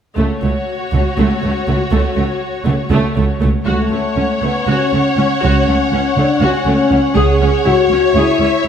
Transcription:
0.17 C#2 A3 F#4 C#5
0.42 C#2 A3
0.93 C#2 A3
1.18 C#2 A3
1.43 C#2 A3
1.67 C#2 A3
1.91 C#2 A3
2.16 C#2 A3
2.66 C#2 A3
2.91 C#2 A3
3.16 C#2 A3
3.41 C#2 A3
3.66 C#2 A3 F#4 C#5 F#5
3.92 C#2 A3
4.16 C#2 C#4
4.43 C#2 A3 B3
4.68 C#2 C#4 F#4
4.93 C#2 A3
5.18 C#2 C#4
5.42 C#2 C#4 F#4
5.67 C#2 A3
5.92 C#2 C#4
6.16 C#2 A3 D4
6.41 C#2 C#4 F#4
6.66 C#2 A3
6.91 C#2 C#4
7.15 C#2 G#4 C#5
7.40 C#2 C#4
7.65 C#2 E4 F#4
7.90 C#2 C#4
8.15 C#2 E4 G#4 E5
8.40 C#2 C#4

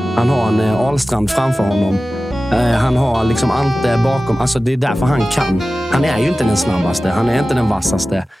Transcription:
Already playing: F#2 F#4
0.04 G#3 A3 C#4 E4
0.45 G#3 A3 C#4 E4
0.66 B1
1.28 E2 E4
1.58 F#3 A3 C#4 D#4
1.69 F#3 G#3 B3 D#4
1.91 B3
2.10 F#3 G#3 B3 E4
2.30 B1 C#4
2.72 D#4
2.92 D#2
3.14 F#4
3.23 F#3 G#3 B3 D#4
3.34 F3 G3 A#3 C#4 G4
3.74 F3 G3 A#3 C#4
3.95 A#1
4.87 F3 G3 A#3 C#4
4.97 G#1 F3 A#3 C4 D#4
5.18 G#4 F5
5.38 G4 D#5
5.49 F3 A#3 C4 D#4
5.59 D#2 F4 C5
5.90 F3 A#3 C4 D#4
6.00 D#4 C5
6.21 D#2
6.41 F3 A#3 C4 D#4 G#4
6.62 C#4 A#4
6.81 F#3 G#3 C#4 D#4 F4 C5
7.03 C4 G#4
7.24 D2
7.34 F#3 G#3 C#4 F4
7.85 C#2 F#3 A3 C4 E4

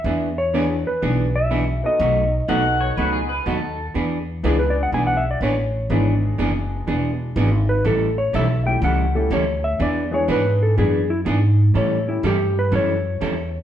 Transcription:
Already playing: E5
0.04 E2 E3 B3 D4 G#4
0.38 C#5
0.54 E3 B3 D4 E4 G#4
0.87 B4
1.02 B1 E3 B3 D4 G#4
1.36 E5
1.51 E3 B3 D4 G#4
1.84 B3 D#4 F#4 A4 D#5
2.00 B1 B2 F#3 A3 D#4 F#4
2.48 B1 B2 F#3 A3 B3 D#4 F#4 A4 F#5
2.81 C#5
2.97 C#2 B2 F#3 A3 D#4 F#4 B4
3.13 G#4
3.29 B4
3.46 D#2 B2 F#3 A3 D#4 F#4 A4
3.94 E2 E3 B3 D4 G#4
4.43 C#2 E3 G#3 B3 D4 E4 G#4
4.59 B4
4.70 D5
4.83 F#5
4.92 B1 E3 B3 D4 G#4 G#5
5.07 F#5
5.17 E5
5.31 D5
5.41 A1 E3 B3 D4 G#4 C#5
5.90 G#1 E3 G#3 B3 D4 E4 G#4
6.38 F#1 E3 B3 D4 G#4
6.87 E1 E3 B3 D4 G#4
7.36 G#1 E3 B3 D4 G#4
7.69 B4
7.84 A1 E3 G3 C#4 E4 A4
8.18 C#5
8.33 B1 E3 G3 C#4 E4 A4 E5
8.65 G3 A3 C#4 E4 G4 G5
8.82 C#2 E3 G3 C#4 E4 A4 F#5
9.15 G3 A3 C#4 E4 G4 A4
9.30 D2 E3 G3 C#4 E4 A4 C#5
9.64 E5
9.79 E2 E3 B3 D4 G#4 D5
10.11 G#3 B3 D4 E4 G#4 C#5
10.28 G#2 E3 B3 D4 G#4 B4
10.63 A4
10.77 F#2 E3 B3 D4 G#4
11.10 E4
11.25 G#2 E3 B3 D4 G#4
11.74 A2 E3 G3 C#4 E4 A4 C#5
12.07 G3 A3 C#4 E4 G4
12.23 G2 E3 G3 C#4 E4 G4 A4
12.59 B4
12.71 F#2 E3 G3 C#4 E4 A4
12.75 C#5
13.21 E2 E3 G3 C#4 E4 A4

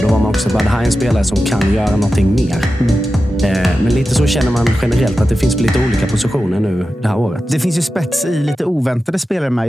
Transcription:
Already playing: A3 B3 F#4 B4
0.00 D5
0.09 D3 A3 B3 C#4, kick, closed hi-hat
0.34 B1 B4, finger snap, open hi-hat
0.50 B4, closed hi-hat, high conga
0.60 finger snap, kick, closed hi-hat
0.85 B1 D3 A3 B3 C#4, open hi-hat, low conga
1.00 closed hi-hat
1.11 kick, closed hi-hat, high conga
1.26 B1
1.36 B1 D3 A3 B3 C#4, open hi-hat
1.51 D3 A3 B3 C#4, closed hi-hat
1.61 finger snap, kick, closed hi-hat
1.87 B1 D3 A3 B3 C#4, open hi-hat, high conga
2.02 closed hi-hat, low conga
2.12 D3 G3 B3 D4 G4, kick, closed hi-hat
2.38 B1, open hi-hat
2.53 closed hi-hat, high conga
2.63 finger snap, kick, closed hi-hat
2.88 B1 D3 G3 B3 D4, open hi-hat, low conga
3.04 closed hi-hat
3.14 kick, closed hi-hat, high conga
3.29 B1 D3 G3 B3 D4
3.39 B1, open hi-hat
3.55 closed hi-hat
3.65 finger snap, kick, closed hi-hat
3.80 D3 G3 B3 D4
3.90 B1, open hi-hat, high conga
4.06 closed hi-hat, low conga
4.15 D3 G3 B3 D4 A4, kick, closed hi-hat
4.41 B1, finger snap, open hi-hat
4.56 closed hi-hat, high conga
4.67 finger snap, kick, closed hi-hat
4.92 B1 D3 G3 B3 D4, open hi-hat, low conga
5.07 closed hi-hat
5.18 kick, closed hi-hat, high conga
5.33 B1
5.43 B1 D3 G3 B3 D4, open hi-hat
5.58 D3 G3 B3 D4, closed hi-hat
5.68 finger snap, kick, closed hi-hat
5.93 B1 D3 G3 B3 D4, open hi-hat, high conga
6.09 closed hi-hat, low conga
6.18 C#3 D3 A3 B3 F#4 B4
6.45 open hi-hat
6.95 open hi-hat
7.46 open hi-hat
7.97 open hi-hat
8.12 D5
8.48 F#5, open hi-hat

